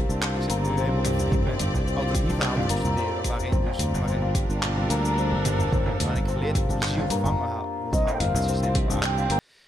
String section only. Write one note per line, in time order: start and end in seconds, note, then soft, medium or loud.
0.00 5.10 C4 medium
0.00 4.62 G4 medium
0.00 0.89 A4 medium
0.00 0.89 A#4 medium
0.00 5.29 D5 medium
3.52 7.37 G3 medium
3.80 7.37 D4 medium
3.80 7.38 A#4 medium
4.57 7.37 A4 medium
7.92 9.39 C4 medium
8.09 9.39 G4 medium
8.53 9.39 C5 medium